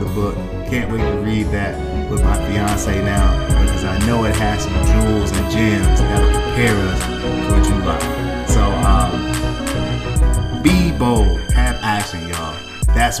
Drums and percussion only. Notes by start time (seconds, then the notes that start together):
0.05 taiko mid
0.21 taiko
0.36 taiko mid
0.99 taiko
1.30 taiko mid
1.46 taiko
1.93 taiko
2.24 taiko
2.55 taiko mid
2.71 taiko
3.03 taiko mid
3.49 taiko
3.81 taiko mid
3.97 taiko
4.43 taiko
4.75 taiko
5.06 taiko mid
5.21 taiko
5.53 taiko mid
6.00 taiko
6.31 taiko mid
6.47 taiko
6.93 taiko
7.25 taiko
7.56 taiko mid
7.71 taiko
8.03 taiko mid
8.49 taiko
8.81 taiko mid
8.96 taiko
9.43 taiko
9.74 taiko
10.06 taiko mid
10.36 taiko low-mid
10.52 taiko mid
10.68 taiko